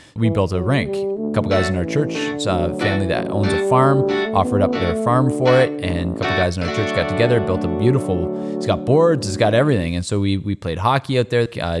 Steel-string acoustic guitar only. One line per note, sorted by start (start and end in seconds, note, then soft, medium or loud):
1.51 1.66 A3 medium
1.51 1.66 D4 soft
1.51 1.66 F#4 soft
2.15 2.30 A3 soft
2.15 2.30 D4 soft
2.15 2.30 F#4 soft
2.79 2.94 A3 soft
2.79 2.95 D4 soft
2.79 2.95 F#4 medium
3.43 3.58 A3 soft
3.43 3.59 D4 soft
3.43 3.59 F#4 soft
4.09 4.23 A3 soft
4.09 4.23 D4 soft
4.09 4.24 F#4 medium
4.73 4.89 A3 soft
4.73 4.90 D4 soft
4.73 4.90 F#4 soft
5.46 5.62 A3 soft
5.46 5.62 D4 medium
5.46 5.63 F#4 medium
6.23 6.41 A3 medium
6.23 6.41 D4 soft
6.23 6.41 F#4 medium
6.61 9.88 A3 medium
6.61 9.88 D4 medium
6.68 9.88 F#4 medium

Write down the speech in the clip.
we built a rink. Couple guys in our church, a family that owns a farm, offered up their farm for it, and a couple guys in our church got together, built a beautiful. It's got boards, it's got everything, and so we we played hockey out there, uh,